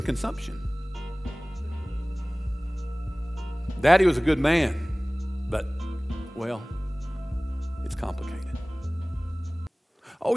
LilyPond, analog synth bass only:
\new Staff \with { instrumentName = "Analog synth bass" } { \clef bass \time 4/4 \key g \dorian \tempo 4 = 99 g,,2~ g,,8 d,8 bes,,4~ | bes,,2.~ bes,,8 d,8 | c,2~ c,16 r8. g,,4 | c,8. c,4.~ c,16 e,4. | }